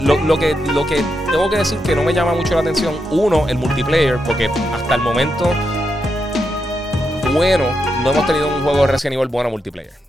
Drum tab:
RD |xxxxxx|xxxxxx|xxxxxx|xxxxxx|
SD |---o--|---o--|---o--|---o--|
BD |o-----|o-o--o|o-----|o-o--o|

RD |xxxxxx|
SD |---o--|
BD |o-----|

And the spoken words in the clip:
Lo, que, lo que tengo que decir que no me llama mucho la atención, uno, el multiplayer, porque hasta el momento, bueno, no hemos tenido un juego de Resident Evil bueno multiplayer.